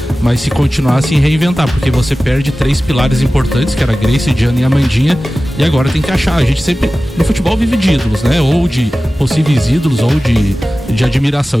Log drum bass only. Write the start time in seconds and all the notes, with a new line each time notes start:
0.10 D#2
0.51 D#2
0.89 D#3
1.41 D#2
1.83 D#2
1.94 G#1
2.20 G#1
2.62 F1
2.99 F1
3.25 G#1
3.41 A#1
3.67 G#1
4.04 G#1
4.31 D#2
4.72 D#2
5.10 D#3
5.62 D#2
5.88 D#2
6.15 G#1
6.30 A#1
6.41 A#1
6.83 G#1
7.20 G#1
7.46 A#1
7.62 C#2
7.88 A#1
8.26 A#1
8.52 D#2
8.93 D#2
9.31 D#3
9.83 D#2
10.25 D#2
10.36 G#1
10.62 G#1
11.04 F1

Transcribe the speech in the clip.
mas se continuar, se reinventar, porque você perde três pilares importantes, que era Grace, Diana e Amandinha, e agora tem que achar. A gente sempre, no futebol, vive de ídolos, né? Ou de possíveis ídolos, ou de, de admiração.